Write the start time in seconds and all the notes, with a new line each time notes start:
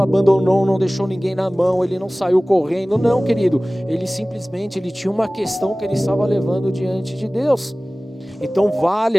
0.00 C3 G3
0.06 D#4 A#4
0.13 D5
2.95 B2
2.99 F#3 D4
3.06 A4 C#5
5.24 A5
5.45 F#5
5.61 E5
5.82 D5
5.92 C3 G3
5.99 D4 A#4
6.06 D#4 D5
8.41 C5
8.58 D#5
8.79 G5